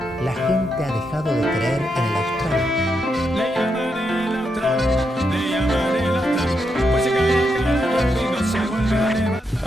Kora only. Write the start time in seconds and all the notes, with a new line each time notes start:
Already playing: F3 C4 D4 F4 G4
0.01 A4
0.18 D5
0.36 C3 E4
0.71 G4
0.89 C4
1.25 E4
1.43 F3 A4
1.96 F3
2.15 A4
2.34 D5
2.51 C3 E4
2.87 G4
3.03 C4
3.39 E4
3.56 F3 A4
3.92 F4
4.09 F3
4.27 A4
4.45 D5
4.63 C3 E4
4.98 G4
5.17 C4
5.51 E4
5.69 F3 A4
6.05 F4
6.22 F3
6.40 A4
6.58 D5
6.75 C3 E4
7.11 G4
7.29 C4
7.65 E4
7.83 F3 F4
8.18 D5
8.36 C4 F4
8.73 B4
8.90 C3
9.26 A4